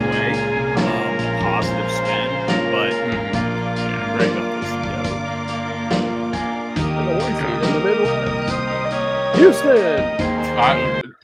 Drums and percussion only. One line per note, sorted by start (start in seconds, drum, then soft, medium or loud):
0.12 closed hi-hat soft
0.33 closed hi-hat medium
0.77 snare loud
0.77 closed hi-hat medium
1.19 closed hi-hat medium
1.41 kick medium
1.62 kick medium
1.62 closed hi-hat medium
2.05 closed hi-hat medium
2.48 snare loud
2.48 closed hi-hat medium
2.91 closed hi-hat medium
3.12 kick medium
3.33 kick loud
3.33 closed hi-hat medium
3.76 closed hi-hat medium
4.19 snare loud
4.19 closed hi-hat medium
4.62 closed hi-hat medium
4.84 kick medium
5.04 kick medium
5.04 closed hi-hat medium
5.48 closed hi-hat medium
5.90 snare loud
5.90 closed hi-hat medium
6.33 kick medium
6.33 closed hi-hat medium
6.76 kick loud
6.76 closed hi-hat medium
7.20 closed hi-hat medium
7.63 snare medium
7.63 closed hi-hat medium
7.63 tambourine medium
8.05 closed hi-hat medium
8.26 kick medium
8.48 kick medium
8.48 closed hi-hat medium
8.91 closed hi-hat medium
9.33 snare loud
9.33 closed hi-hat medium
9.33 tambourine medium
9.76 closed hi-hat medium
9.98 kick medium
10.19 kick loud
10.19 closed hi-hat medium
10.62 closed hi-hat medium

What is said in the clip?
way, um, a positive spin, but Mhm. yeah, Greg Gumbel's the goat. And the What a one guy. seed in the Midwest. Houston. I,